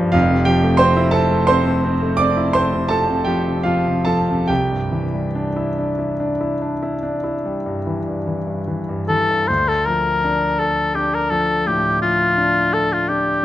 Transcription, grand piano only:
0.00 0.10 C2 medium
0.00 0.17 G2 medium
0.00 0.17 F3 medium
0.00 0.17 G3 medium
0.00 0.12 F4 medium
0.00 0.16 G4 medium
0.12 4.44 F1 medium
0.12 4.45 F2 medium
0.12 0.44 F4 medium
0.12 0.46 F5 loud
0.31 0.57 C3 medium
0.45 0.74 F3 medium
0.45 0.77 G4 medium
0.45 0.79 G5 loud
0.64 0.90 A3 medium
0.77 1.07 C4 medium
0.77 1.11 C5 medium
0.77 1.12 C6 loud
0.97 1.24 E4 medium
1.11 1.41 C4 medium
1.11 1.45 A4 medium
1.11 1.47 A5 loud
1.31 1.59 A3 medium
1.47 1.76 C4 medium
1.47 2.15 C5 medium
1.47 2.18 C6 loud
1.67 1.94 A3 medium
1.84 2.12 C4 medium
2.02 2.30 A3 medium
2.17 2.48 C4 medium
2.17 2.52 D5 medium
2.17 2.54 D6 loud
2.37 2.66 E4 medium
2.53 2.84 A3 medium
2.53 2.88 C5 medium
2.53 2.90 C6 loud
2.73 3.02 C3 soft
2.89 3.20 F3 medium
2.89 3.24 A4 medium
2.89 3.26 A5 loud
3.09 3.38 C3 soft
3.24 3.57 F3 soft
3.24 3.62 G4 medium
3.24 3.64 G5 medium
3.46 3.78 C3 soft
3.63 3.98 F3 soft
3.63 4.03 F4 medium
3.63 4.05 F5 medium
3.86 4.19 C3 soft
4.05 4.41 F3 soft
4.05 4.46 A4 medium
4.05 4.48 A5 medium
4.29 4.50 C3 soft
4.48 9.45 C2 medium
4.48 9.03 G4 medium
4.48 9.07 G5 medium
4.71 5.05 G2 soft
4.92 5.26 E3 soft
5.14 5.47 G3 soft
5.35 5.69 D4 medium
5.56 5.90 E4 soft
5.78 6.11 D4 soft
5.99 6.32 E4 soft
6.20 6.53 D4 medium
6.41 6.73 E4 soft
6.62 6.94 D4 medium
6.83 7.15 E4 soft
7.03 7.35 D4 medium
7.24 7.56 E4 soft
7.45 7.77 G3 soft
7.66 7.98 G2 soft
7.87 8.18 E3 soft
8.07 8.38 G2 soft
8.27 8.58 E3 soft
8.47 8.79 G2 soft
8.68 9.00 E3 soft
8.89 9.22 G2 soft
9.10 9.42 E3 soft
9.31 9.49 G2 soft
9.50 11.63 D2 medium
9.88 10.45 F3 soft
10.24 10.81 D4 medium
10.60 11.17 A4 medium
10.96 11.52 D4 soft
11.32 11.88 F3 soft
11.67 12.23 A2 soft
12.02 12.59 F3 soft
12.37 12.94 D4 soft
12.73 13.28 A4 soft
13.09 13.44 D4 soft

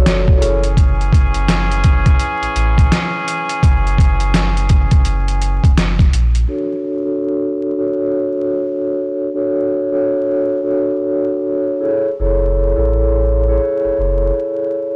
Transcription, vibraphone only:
0.00 0.41 F#4 medium
0.00 0.37 A4 medium
0.00 0.38 C#5 loud
0.00 0.41 D5 loud
0.38 0.63 E4 medium
0.38 0.63 G#4 medium
0.38 0.63 A4 medium
0.38 0.64 C#5 loud
6.48 7.00 D4 medium
6.48 7.01 F#4 medium
6.48 7.01 A4 medium
6.48 7.01 C#5 medium
7.05 7.70 D4 medium
7.05 7.70 F#4 medium
7.05 7.70 A4 medium
7.05 7.70 C#5 medium
7.77 9.24 D4 medium
7.77 9.24 F#4 medium
7.77 9.24 A4 medium
7.77 9.25 C#5 loud
9.34 9.86 D4 medium
9.34 9.87 F#4 medium
9.34 9.87 A4 medium
9.34 9.87 C#5 loud
9.91 10.56 D4 medium
9.91 10.56 F#4 medium
9.91 10.56 A4 medium
9.91 10.57 C#5 loud
10.63 11.84 D4 medium
10.63 11.84 F#4 medium
10.63 11.80 A4 medium
10.63 11.81 C#5 medium
11.81 12.06 E4 medium
11.81 12.06 G#4 medium
11.81 12.06 A4 medium
11.81 12.07 C#5 medium
12.20 12.72 E4 medium
12.20 12.72 G#4 medium
12.20 12.73 A4 medium
12.20 12.73 C#5 loud
12.76 13.41 E4 medium
12.76 13.41 G#4 medium
12.76 13.42 A4 medium
12.76 13.42 C#5 loud
13.48 14.95 E4 medium
13.48 14.96 G#4 medium
13.48 14.96 A4 medium
13.48 14.96 C#5 loud

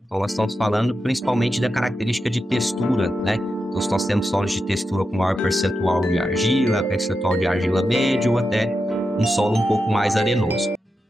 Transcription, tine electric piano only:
0.26 1.19 G3 medium
0.26 1.20 A#3 medium
0.26 1.20 D4 medium
0.26 1.21 F4 medium
0.26 1.21 A4 medium
1.22 2.47 G3 medium
1.22 2.47 A#3 medium
1.22 2.48 D4 medium
1.22 2.48 F4 medium
1.22 2.49 A4 medium
2.50 2.79 G3 medium
2.50 2.79 A#3 medium
2.50 2.80 D4 medium
2.50 2.80 F4 medium
2.50 2.80 A4 medium
2.82 3.01 G3 medium
2.82 3.01 A#3 medium
2.82 3.01 D4 medium
2.82 3.01 F4 medium
2.82 3.02 A4 loud
3.77 5.34 G3 medium
3.77 5.34 A#3 medium
3.77 5.35 D4 medium
3.77 5.35 F4 medium
3.77 5.35 A4 medium
5.36 6.30 G3 medium
5.36 6.30 A#3 medium
5.36 6.31 D4 medium
5.36 6.31 F4 medium
5.36 6.31 A4 medium
6.32 7.57 G3 medium
6.32 7.58 A#3 medium
6.32 7.58 D4 medium
6.32 7.59 F4 medium
6.32 7.59 A4 medium
7.61 7.90 G3 medium
7.61 7.90 A#3 medium
7.61 7.91 D4 medium
7.61 7.91 F4 medium
7.61 7.91 A4 medium
7.94 8.12 G3 medium
7.94 8.12 A#3 medium
7.94 8.13 D4 medium
7.94 8.13 F4 medium
7.94 8.13 A4 loud
8.88 10.45 G3 medium
8.88 10.45 A#3 medium
8.88 10.46 D4 medium
8.88 10.46 F4 medium
8.88 10.46 A4 medium
10.47 10.75 G3 medium
10.47 10.75 D4 medium
10.47 10.75 D#4 medium
10.47 10.75 F4 medium
10.47 10.75 A#4 medium

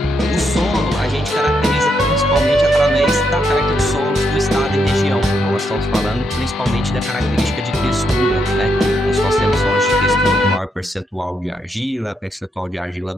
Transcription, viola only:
1.29 1.62 A4 medium
1.65 2.00 B4 loud
1.98 2.36 C#5 loud
2.35 3.05 D5 loud
3.03 3.39 B4 loud
3.40 3.75 A4 medium
3.75 3.87 G4 medium
3.85 3.91 F#4 medium
3.85 6.29 G4 medium
7.75 8.08 E4 medium
8.11 8.44 F#4 medium
8.45 9.18 G4 medium
9.17 9.54 A4 loud
9.53 10.59 B4 loud

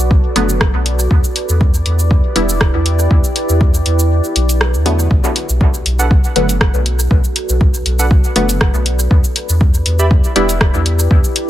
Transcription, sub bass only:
0.00 0.21 B1 medium
0.36 0.71 F#1 medium
0.74 1.08 B1 medium
1.11 1.22 E2 loud
1.49 1.83 E2 medium
1.86 2.21 E2 medium
2.36 2.71 E1 loud
2.74 3.08 E2 medium
3.11 3.22 E2 loud
3.49 3.83 E2 medium
3.86 4.21 E2 medium
4.36 4.76 B1 medium
4.74 5.08 E2 medium
5.11 5.22 B1 loud
5.49 5.83 B1 medium
5.86 6.21 B1 medium
6.36 6.71 F#1 loud
6.74 7.08 B1 medium
7.11 7.22 B1 loud
7.49 7.83 B1 medium
7.86 8.21 B1 medium
8.36 8.71 F#1 loud
8.74 9.08 B1 medium
9.11 9.22 E2 loud
9.49 9.83 E2 medium
9.86 10.21 E2 medium
10.36 10.71 E1 loud
10.74 11.08 E2 medium
11.11 11.22 E2 loud

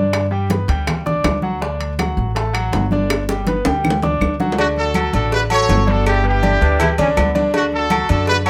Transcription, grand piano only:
0.00 0.25 D3 medium
0.00 0.25 D4 medium
0.00 0.25 D5 medium
0.31 0.47 G3 medium
0.31 0.47 G4 medium
0.31 0.47 G5 medium
0.50 0.66 B3 medium
0.50 0.66 B4 medium
0.50 0.66 B5 medium
0.70 1.00 G3 medium
0.70 1.00 G4 medium
0.70 1.00 G5 medium
1.06 1.37 D4 medium
1.06 1.37 D5 medium
1.06 1.37 D6 medium
1.43 1.58 F#3 medium
1.43 1.58 F#4 medium
1.43 1.59 F#5 medium
1.61 1.92 D3 medium
1.61 1.92 D4 medium
1.61 1.92 D5 medium
1.99 2.29 F#3 medium
1.99 2.30 F#4 medium
1.99 2.30 F#5 medium
2.35 2.51 A3 medium
2.35 2.51 A4 medium
2.35 2.51 A5 medium
2.53 2.84 F#3 medium
2.53 2.85 F#4 medium
2.53 2.85 F#5 medium
2.92 3.22 D3 medium
2.92 3.22 D4 medium
2.92 3.23 D5 medium
3.29 3.44 G3 medium
3.29 3.44 G4 medium
3.29 3.44 G5 medium
3.47 3.63 B3 medium
3.47 3.63 B4 medium
3.47 3.63 B5 medium
3.66 3.96 G3 medium
3.66 3.96 G4 medium
3.66 3.97 G5 medium
4.03 4.33 D4 medium
4.03 4.34 D5 medium
4.03 4.34 D6 medium
4.40 4.55 F#3 medium
4.40 4.55 F#4 medium
4.40 4.56 F#5 medium
4.58 4.89 D3 medium
4.58 4.89 D4 medium
4.58 4.89 D5 medium
4.95 5.11 F#3 medium
4.95 5.11 F#4 medium
4.95 5.11 A4 medium
5.13 5.44 D3 medium
5.13 5.44 D4 medium
5.13 5.44 D5 medium
5.51 5.81 F#3 medium
5.51 5.81 F#4 medium
5.51 5.81 A4 medium
5.87 6.18 D3 loud
5.87 6.18 D4 medium
5.87 6.18 D5 loud
6.24 6.39 G3 medium
6.24 6.40 G4 medium
6.24 6.40 B4 medium
6.43 6.58 D3 medium
6.43 6.58 D4 medium
6.43 6.58 D5 medium
6.61 6.92 G3 medium
6.61 6.92 G4 medium
6.61 6.92 B4 medium
6.98 7.29 D3 loud
6.98 7.29 D4 loud
6.98 7.29 D5 loud
7.35 7.50 D3 medium
7.35 7.51 D4 medium
7.35 7.50 D5 medium
7.53 7.84 D3 medium
7.53 7.84 D4 medium
7.53 7.84 D5 medium
7.91 8.06 F#3 medium
7.91 8.06 F#4 medium
7.91 8.06 A4 medium
8.09 8.40 D3 medium
8.09 8.40 D4 medium
8.09 8.40 D5 medium
8.46 8.50 F#3 medium
8.46 8.50 F#4 loud
8.46 8.50 A4 medium

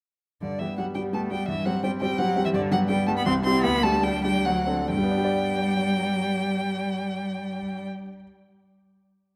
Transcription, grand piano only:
0.42 0.60 G2 soft
0.60 0.76 G3 soft
0.60 0.77 B3 soft
0.60 0.77 G4 soft
0.78 0.94 G3 soft
0.78 0.94 B3 soft
0.78 0.95 G4 soft
0.95 1.11 G3 soft
0.95 1.12 B3 soft
0.95 1.12 G4 soft
1.13 1.29 G3 soft
1.13 1.30 B3 soft
1.13 1.30 G4 soft
1.31 1.47 G3 soft
1.31 1.47 B3 soft
1.31 1.48 G4 soft
1.48 1.66 G2 medium
1.66 1.82 G3 soft
1.66 1.82 C4 soft
1.66 1.82 G4 soft
1.83 1.99 G3 soft
1.83 2.00 C4 soft
1.83 2.00 G4 soft
2.02 2.17 G3 soft
2.02 2.17 C4 soft
2.02 2.18 G4 soft
2.19 2.35 G3 soft
2.19 2.35 C4 soft
2.19 2.35 G4 medium
2.36 2.52 G3 medium
2.36 2.52 C4 soft
2.36 2.52 G4 medium
2.54 2.71 G2 medium
2.71 2.88 G3 soft
2.71 2.88 B3 soft
2.71 2.88 G4 medium
2.89 3.06 G3 medium
2.89 3.06 B3 medium
2.89 3.06 G4 medium
3.08 3.25 G3 medium
3.08 3.25 B3 medium
3.08 3.25 G4 medium
3.26 3.44 C2 medium
3.45 3.62 G3 medium
3.45 3.63 E4 medium
3.45 3.63 G4 medium
3.64 3.83 D2 medium
3.84 4.02 G3 medium
3.84 4.02 D4 soft
3.84 4.02 G4 medium
4.03 4.22 G3 medium
4.03 4.22 D4 medium
4.03 4.22 G4 medium
4.24 4.43 G3 soft
4.24 4.44 D4 soft
4.24 4.44 G4 soft
4.46 4.67 D2 medium
4.67 4.87 C4 soft
4.67 4.87 D4 soft
4.67 4.88 A4 soft
4.90 7.86 G2 medium
4.97 7.94 G3 medium
5.04 8.00 B3 medium
5.11 8.08 D4 medium
5.18 8.14 G4 medium
5.25 8.21 D5 medium

